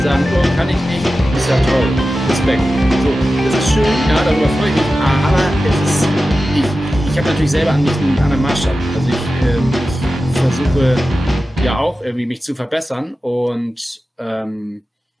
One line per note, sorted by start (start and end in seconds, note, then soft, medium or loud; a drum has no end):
0.00 0.11 F1 medium
0.00 1.01 F2 medium
0.00 1.03 C3 loud
0.00 1.04 F3 loud
0.00 1.04 A3 loud
0.00 0.11 C4 medium
0.00 1.06 C4 loud
0.10 0.26 F1 medium
0.10 0.26 C4 medium
0.10 0.25 C5 medium
0.10 kick loud
0.10 open hi-hat medium
0.26 0.41 F1 medium
0.26 0.41 D4 medium
0.26 0.39 D5 medium
0.35 kick medium
0.40 0.57 F1 loud
0.40 0.71 D4 medium
0.40 0.70 D5 medium
0.40 snare loud
0.40 open hi-hat medium
0.57 0.72 F1 medium
0.57 1.20 F2 medium
0.57 1.17 C3 medium
0.57 1.18 F3 medium
0.57 kick medium
0.73 1.03 F1 medium
0.73 kick loud
0.73 open hi-hat medium
1.03 1.18 F1 medium
1.03 1.18 F2 medium
1.03 1.16 C3 medium
1.03 1.18 F3 medium
1.03 1.19 A3 medium
1.03 snare loud
1.03 open hi-hat medium
1.07 1.20 C4 loud
1.17 1.34 C2 medium
1.17 2.26 C3 loud
1.17 2.26 G3 loud
1.17 2.27 C4 loud
1.17 2.27 D#4 loud
1.17 kick loud
1.33 1.49 C2 loud
1.33 1.79 C3 loud
1.33 1.80 G3 medium
1.33 1.79 C4 loud
1.33 crash loud
1.50 1.64 C2 medium
1.50 1.66 F4 medium
1.50 1.67 F5 medium
1.58 kick medium
1.65 1.80 C2 loud
1.65 1.81 D#4 medium
1.65 1.82 D#5 medium
1.65 snare loud
1.65 open hi-hat medium
1.80 1.96 C2 medium
1.80 2.41 C3 medium
1.80 2.25 C3 medium
1.80 2.42 G3 medium
1.80 2.27 G3 medium
1.80 2.41 C4 medium
1.80 2.26 C4 loud
1.80 1.88 A#4 medium
1.80 1.87 A#5 loud
1.80 kick loud
1.97 2.26 C2 medium
1.97 2.12 C5 medium
1.97 2.16 C6 loud
1.97 kick loud
1.97 open hi-hat medium
2.15 2.28 A4 medium
2.15 2.30 A5 loud
2.27 2.42 G1 loud
2.27 2.41 C3 medium
2.27 2.43 G3 medium
2.27 2.43 C4 medium
2.27 2.44 D#4 medium
2.27 2.43 G4 medium
2.27 2.45 G5 loud
2.27 snare loud
2.27 open hi-hat medium
2.42 2.58 C2 medium
2.42 3.50 C3 medium
2.42 3.50 G3 loud
2.42 3.51 C4 loud
2.42 3.52 D#4 loud
2.42 kick loud
2.47 2.74 F4 medium
2.47 2.77 F5 medium
2.57 2.74 C2 medium
2.57 3.03 C3 medium
2.57 3.04 G3 loud
2.57 3.03 C4 loud
2.57 kick loud
2.57 open hi-hat medium
2.74 2.89 C2 medium
2.74 3.05 G5 medium
2.78 3.05 G4 medium
2.78 kick medium
2.90 3.04 C2 loud
2.90 snare loud
2.90 open hi-hat medium
3.04 3.20 C2 medium
3.04 3.49 C3 medium
3.04 3.50 G3 medium
3.04 3.66 G3 medium
3.04 3.50 C4 medium
3.04 3.67 C4 medium
3.04 kick loud
3.08 3.65 C3 medium
3.21 3.50 C2 medium
3.21 kick loud
3.21 open hi-hat medium
3.39 3.67 G4 medium
3.39 3.69 G5 loud
3.51 3.66 C2 loud
3.51 3.65 C3 medium
3.51 3.66 G3 loud
3.51 3.67 C4 medium
3.51 3.67 D#4 medium
3.51 snare loud
3.51 open hi-hat medium
3.65 3.81 D2 medium
3.65 4.72 D3 medium
3.65 4.73 F#3 medium
3.65 4.74 A3 loud
3.65 4.76 D4 loud
3.65 kick loud
3.70 4.26 A4 medium
3.70 4.31 A5 loud
3.82 3.97 D2 loud
3.82 crash loud
3.97 4.12 D2 medium
4.06 kick medium
4.12 4.27 D2 loud
4.12 4.58 D3 medium
4.12 4.58 A3 medium
4.12 4.57 D4 medium
4.12 open hi-hat medium
4.16 snare loud
4.28 4.44 D2 medium
4.28 4.90 D3 medium
4.28 4.90 A3 medium
4.28 6.80 D4 medium
4.28 4.59 F#5 loud
4.28 kick loud
4.32 4.59 F#4 medium
4.45 4.74 D2 loud
4.45 kick loud
4.45 open hi-hat medium
4.58 4.90 D3 medium
4.58 4.90 A3 medium
4.58 8.08 D4 loud
4.73 4.90 A1 loud
4.73 4.89 D3 medium
4.73 4.89 F#3 medium
4.73 4.90 A3 medium
4.73 5.08 D4 loud
4.73 snare loud
4.73 open hi-hat medium
4.77 5.06 A4 medium
4.77 5.08 A5 loud
4.91 5.06 D2 medium
4.91 kick medium
5.04 5.21 G1 loud
5.04 6.13 G2 loud
5.04 6.14 D3 loud
5.04 6.14 G3 loud
5.04 6.13 A#3 loud
5.04 6.11 D4 loud
5.04 kick loud
5.04 open hi-hat medium
5.09 5.96 G4 medium
5.09 5.96 G5 medium
5.22 5.37 G1 medium
5.29 kick medium
5.37 5.52 G1 loud
5.37 snare loud
5.37 open hi-hat medium
5.51 5.68 G1 medium
5.51 5.97 G2 medium
5.51 5.98 D3 medium
5.51 5.98 G3 loud
5.51 kick medium
5.67 5.98 G1 loud
5.67 6.29 G2 medium
5.67 6.30 D3 medium
5.67 6.30 G3 loud
5.67 kick loud
5.67 snare medium
5.86 snare medium
5.98 6.13 G1 medium
5.98 6.27 G2 medium
5.98 6.28 D3 medium
5.98 6.28 G3 medium
6.02 snare loud
6.13 6.29 G1 medium
6.13 6.28 G2 medium
6.13 6.28 D3 medium
6.13 6.29 G3 medium
6.13 6.29 A#3 medium
6.13 6.28 D4 medium
6.13 snare loud
6.29 6.41 G1 medium
6.29 6.43 G2 medium
6.29 6.43 D3 medium
6.29 6.45 G3 medium
6.29 kick loud
6.29 crash loud
6.44 6.57 G1 medium
6.44 6.59 G2 medium
6.44 6.59 D3 medium
6.61 6.73 G1 medium
6.61 6.74 G2 medium
6.61 6.75 D3 medium
6.61 snare loud
6.61 open hi-hat medium
6.75 6.88 G1 medium
6.75 6.90 G2 medium
6.75 6.91 D3 medium
6.75 6.91 G3 loud
6.92 7.04 G1 medium
6.92 7.06 G2 medium
6.92 7.06 D3 medium
6.92 kick loud
6.92 open hi-hat medium
7.07 7.18 D2 medium
7.07 7.20 G2 medium
7.07 7.21 D3 medium
7.22 7.44 G1 medium
7.22 7.37 G2 medium
7.22 7.37 D3 loud
7.22 7.38 G3 medium
7.22 open hi-hat medium
7.26 snare loud
7.38 7.51 G2 medium
7.38 7.52 D3 medium
7.38 kick medium
7.53 7.66 G1 medium
7.53 7.68 G2 medium
7.53 7.68 D3 medium
7.53 7.69 G3 medium
7.53 kick loud
7.53 open hi-hat medium
7.69 7.81 G1 medium
7.69 7.83 G2 medium
7.69 7.83 D3 medium
7.84 7.96 G1 medium
7.84 7.99 G2 medium
7.84 7.99 D3 medium
7.84 snare loud
7.84 open hi-hat medium
8.00 8.12 G1 medium
8.00 8.14 G2 medium
8.00 8.14 D3 medium
8.00 8.16 G3 medium
8.15 8.30 G2 medium
8.15 8.28 G2 medium
8.15 8.30 D3 medium
8.15 kick loud
8.15 open hi-hat medium
8.31 8.43 D2 medium
8.31 8.45 G2 medium
8.31 8.46 D3 medium
8.47 8.64 G1 medium
8.47 8.61 G2 medium
8.47 8.61 D3 medium
8.47 snare loud
8.47 open hi-hat medium
8.62 8.75 F1 medium
8.62 8.75 F2 medium
8.62 8.76 C3 medium
8.62 8.77 F3 medium
8.62 kick loud
8.77 8.90 F1 medium
8.77 8.92 F2 medium
8.77 8.93 C3 medium
8.77 8.93 F3 medium
8.77 open hi-hat medium
8.94 9.06 F1 medium
8.94 9.08 F2 medium
8.94 9.08 C3 medium
9.09 9.21 F1 medium
9.09 9.23 F2 medium
9.09 9.24 C3 medium
9.09 snare loud
9.09 open hi-hat medium
9.25 9.37 F1 medium
9.25 9.40 F2 medium
9.25 9.40 C3 medium
9.25 9.40 F3 loud
9.41 9.52 F1 medium
9.41 9.55 F2 medium
9.41 9.55 C3 medium
9.41 kick loud
9.41 open hi-hat medium
9.57 9.68 C2 medium
9.57 9.70 F2 medium
9.57 9.70 C3 medium
9.71 9.94 F1 medium
9.71 9.86 F2 medium
9.71 9.86 C3 medium
9.71 9.87 F3 medium
9.71 snare loud
9.71 open hi-hat medium
9.87 10.01 F2 medium
9.87 10.01 C3 medium
9.87 kick medium
10.02 10.14 F1 medium
10.02 10.16 F2 medium
10.02 10.16 C3 medium
10.02 10.17 F3 medium
10.02 kick medium
10.02 open hi-hat medium
10.17 10.30 F1 medium
10.17 10.32 F2 medium
10.17 10.32 C3 medium
10.33 10.46 F1 medium
10.33 10.47 F2 medium
10.33 10.47 C3 medium
10.33 snare loud
10.33 open hi-hat soft
10.49 10.61 F1 medium
10.49 10.64 F2 medium
10.49 10.64 C3 medium
10.49 10.64 F3 medium
10.65 10.78 F2 medium
10.65 10.76 F2 medium
10.65 10.79 C3 medium
10.65 kick loud
10.65 open hi-hat medium
10.79 10.92 C2 medium
10.79 10.94 F2 medium
10.79 10.94 C3 medium
10.95 11.08 F1 medium
10.95 11.10 F2 medium
10.95 11.10 C3 medium
10.95 snare loud
10.95 open hi-hat soft
11.11 11.23 F1 medium
11.11 11.25 F2 medium
11.11 11.26 C3 medium
11.11 11.26 F3 medium
11.11 kick medium
11.26 11.36 G1 medium
11.26 11.36 G2 medium
11.26 11.36 D3 medium
11.26 11.36 G3 medium
11.26 11.36 A#3 medium
11.26 11.36 D4 medium
11.26 kick loud
11.26 snare medium
11.57 11.72 G1 medium
11.57 11.70 G2 medium
11.57 11.70 D3 medium
11.57 11.71 G3 medium
11.57 11.71 A#3 loud
11.57 11.71 D4 medium
11.57 kick medium
11.57 crash medium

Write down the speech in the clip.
sagen, oh, kann ich nicht, ist ja toll, Respekt. So, das ist schön, ja, darüber freue ich mich, aber es ist, ich, ich habe natürlich selber an mich einen anderen Maßstab. Also ich, ähm, ich versuche ja auch irgendwie mich zu verbessern und ähm,